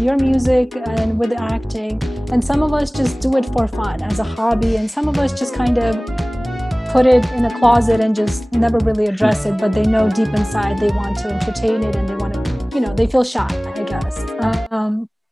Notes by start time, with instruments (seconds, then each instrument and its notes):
Already playing: analog polysynth A#3 C#4 F4 G#4
0.08 closed hi-hat
0.19 analog synth bass E1, analog polysynth B3 D#4 F#4 G4, closed hi-hat
0.26 analog polysynth G#4
0.34 closed hi-hat
0.45 kick, closed hi-hat
0.71 analog polysynth B3 D#4 F#4 G#4, closed hi-hat
0.86 analog synth bass D#2, closed hi-hat
0.97 analog synth bass E2, kick, snare, clap, closed hi-hat
1.23 analog polysynth B3 D#4 F#4 G#4, closed hi-hat
1.37 analog synth bass F#2, closed hi-hat
1.49 kick, closed hi-hat
1.64 analog synth bass G#1
1.75 closed hi-hat
1.90 analog synth bass A#1, closed hi-hat
2.01 analog polysynth B3 D#4 F#4 G#4, kick, snare, clap, closed hi-hat
2.16 analog synth bass G#1, closed hi-hat
2.27 analog synth bass F#1, closed hi-hat
2.42 analog synth bass F1, closed hi-hat
2.53 analog synth bass E1, analog polysynth B3 D#4 F#4 G#4, kick, closed hi-hat
2.69 closed hi-hat
2.80 closed hi-hat
2.94 analog synth bass G#1, analog polysynth B3 D#4 F#4 G#4, closed hi-hat
3.06 kick, snare, clap, closed hi-hat
3.20 analog synth bass B1, closed hi-hat
3.32 analog polysynth B3 D#4 F#4 G#4, closed hi-hat
3.47 analog synth bass G#1, closed hi-hat
3.58 kick, closed hi-hat
3.73 analog synth bass A#1, analog polysynth B3 D#4 F#4 G#4, closed hi-hat
3.84 analog synth bass G#1, closed hi-hat
3.99 analog synth bass F#1, closed hi-hat
4.10 analog polysynth F#4 D#5, kick, snare, clap, closed hi-hat
4.25 analog synth bass E2, analog polysynth G#4 E5, closed hi-hat
4.36 analog polysynth A#4 F#5, open hi-hat
4.51 analog synth bass G1, analog polysynth F#4 D#5, closed hi-hat
4.62 analog synth bass F#1, kick, closed hi-hat, crash
4.77 closed hi-hat
4.89 closed hi-hat
5.03 analog synth bass C#2, closed hi-hat
5.15 analog synth bass F#2, analog synth lead C#5, kick, snare, clap, closed hi-hat
5.29 closed hi-hat
5.41 analog polysynth A#3 C#4 F4 G#4, closed hi-hat
5.54 analog synth bass G#1, analog synth lead B4, closed hi-hat
5.67 analog synth lead D#5, kick, closed hi-hat
5.81 analog synth bass A#1, analog polysynth A#3 C#4 F4 G#4, closed hi-hat
5.93 analog polysynth A#3 C#4 F4 G#4, closed hi-hat
6.07 analog synth bass G#1, analog synth lead F5, closed hi-hat
6.18 analog polysynth A#3 C#4 F4 G#4, kick, snare, clap, closed hi-hat
6.33 analog synth bass F1, closed hi-hat
6.45 analog synth bass B1, analog synth lead F#5, closed hi-hat
6.59 analog synth bass A#1, closed hi-hat
6.71 analog synth bass A1, analog synth lead E5, kick, closed hi-hat
6.86 closed hi-hat
6.97 closed hi-hat
7.12 analog synth bass C#2, analog synth lead A5, closed hi-hat
7.23 kick, snare, clap, closed hi-hat
7.38 analog synth bass G#1, closed hi-hat
7.50 analog polysynth B3 C#4 E4 G#4, closed hi-hat
7.64 analog synth bass A1, closed hi-hat
7.75 analog synth bass G#1, kick, closed hi-hat
7.90 analog polysynth B3 C#4 E4 A4, closed hi-hat
8.01 closed hi-hat
8.16 analog polysynth B3 C#4 E4 G#4, closed hi-hat
8.28 kick, snare, clap, closed hi-hat
8.42 closed hi-hat
8.53 analog synth bass D#2, analog polysynth B3 C#4 E4 G#4, closed hi-hat
8.68 closed hi-hat
8.80 analog synth bass D2, kick, closed hi-hat
8.95 closed hi-hat
9.06 closed hi-hat
9.20 analog synth bass A2, closed hi-hat
9.32 analog synth bass D3, analog synth lead E5, kick, snare, clap, closed hi-hat
9.47 closed hi-hat
9.59 analog polysynth C#4 E4 F#4 A4, closed hi-hat
9.73 analog synth bass D2, closed hi-hat
9.84 analog synth lead F#5, kick, closed hi-hat
9.99 analog synth bass F#2, analog polysynth C#4 E4 F#4 A4, closed hi-hat
10.11 analog polysynth C#4 E4 F#4 A4, analog synth lead G#5, closed hi-hat
10.25 analog synth bass D2, closed hi-hat
10.37 analog polysynth C#4 E4 F#4 A4, kick, snare, clap, closed hi-hat
10.51 analog synth bass A1, closed hi-hat
10.63 analog synth bass C#2, analog synth lead A5, closed hi-hat
10.78 analog synth bass C2, closed hi-hat
10.89 analog synth bass B1, analog synth lead A#5, kick, closed hi-hat
11.04 closed hi-hat
11.15 analog synth lead F#5, closed hi-hat
11.29 analog synth bass D#2, closed hi-hat
11.41 kick, snare, clap, closed hi-hat
11.52 analog synth lead F5, closed hi-hat
11.56 analog synth bass B1
11.67 analog polysynth C#4 D#4 F#4 A#4, analog synth lead C#5, closed hi-hat
11.82 analog synth bass C#2, closed hi-hat
11.93 analog synth bass B1, kick, closed hi-hat
12.08 analog polysynth C#4 D#4 F#4 A#4, closed hi-hat
12.19 analog synth bass A#1, closed hi-hat
12.34 analog synth bass B1, analog polysynth C#4 D#4 F#4 A#4, closed hi-hat
12.45 analog synth bass B2, kick, snare, clap, closed hi-hat
12.60 analog synth bass B1, closed hi-hat
12.71 analog polysynth C#4 D#4 F#4 B4, open hi-hat
12.86 analog synth bass G1, closed hi-hat
12.98 analog synth bass F#1, kick, closed hi-hat
13.12 closed hi-hat
13.24 closed hi-hat
13.38 analog synth bass C#2, closed hi-hat
13.50 analog synth bass F#2, analog synth lead C#5, kick, snare, clap, closed hi-hat
13.64 closed hi-hat
13.75 analog polysynth C#4 F4 G#4 A#4, closed hi-hat
13.90 analog synth bass G#1, closed hi-hat
14.01 analog synth lead D#5, kick, closed hi-hat
14.16 analog synth bass A#1, analog polysynth C#4 F4 G#4 A#4, closed hi-hat
14.27 analog polysynth C#4 F4 G#4 A#4, closed hi-hat
14.42 analog synth bass G#1, analog synth lead F5, closed hi-hat
14.53 analog polysynth C#4 F4 G#4 A#4, kick, snare, clap, closed hi-hat